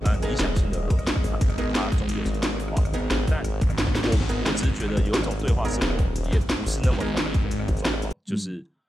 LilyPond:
<<
  \new Staff \with { instrumentName = "Ambient pad" } { \time 4/4 \key gis \minor \tempo 4 = 177 <gis dis' gis' dis''>1~ | <gis dis' gis' dis''>1~ | <gis dis' gis' dis''>1 | r1 |
r1 | r1 | }
  \new Staff \with { instrumentName = "Synth stab" } { \time 4/4 \key gis \minor r8 <b dis' gis' ais'>8 r2. | r8 <b dis' gis' ais'>8 r2. | r8 <b dis' gis' ais'>8 r2. | r8 <b dis' gis' ais'>8 r2. |
r8 <b dis' gis' ais'>8 r2. | r8 <b dis' gis' ais'>8 r2. | }
  \new Staff \with { instrumentName = "Detuned saw bass" } { \clef bass \time 4/4 \key gis \minor r1 | gis,,2~ gis,,8 r4. | r2 r8 gis,,4 gis,,8 | gis,,2~ gis,,8 r4. |
r1 | gis,,2~ gis,,8 r4. | }
  \new Staff \with { instrumentName = "Wobble bass" } { \clef bass \time 4/4 \key gis \minor gis,,4 dis,,4. r4 gis,,8 | r2 r8 gis,,4.~ | gis,,4 gis,,4. r4. | r2 r8 gis,,4.~ |
gis,,4 dis,,4. r4 gis,,8 | r2 r8 gis,,4. | }
  \new DrumStaff \with { instrumentName = "Drums" } \drummode { \time 4/4 <hh bd>16 <hh ss>16 hh8 <hh sn>8 <hho bd>8 hh8 <hh bd>16 <hh ss>16 <hh sn>16 <bd ss>16 hho8 | <hh bd>16 <hh ss>16 hh8 <hh sn>8 <hho bd>8 hh8 hh16 hh16 <hh sn>8 hho16 ss16 | <hh bd>16 <hh ss>16 hh8 <hh sn>8 <hho bd>8 <hh ss>8 <hh bd>16 <hh ss>16 <hh sn>16 <bd sn>16 <hho sn>16 <hh sn>16 | <cymc hh bd>16 sn16 hh8 <hh sn>16 ss16 <hh bd>8 hh16 ss16 <hh bd>16 hh16 <hh sn>16 ss16 hh16 hh16 |
<hh bd>8 hh16 ss16 <hh sn>16 ss16 <hho bd>8 hh16 hh16 <hh bd sn>16 hh16 <hh sn>8 hh16 hh16 | <hh bd>16 sn16 hh8 <hh sn>16 ss16 <hh bd>8 hh16 ss16 <hh bd>16 hh16 <hh sn>16 ss16 hh8 | }
>>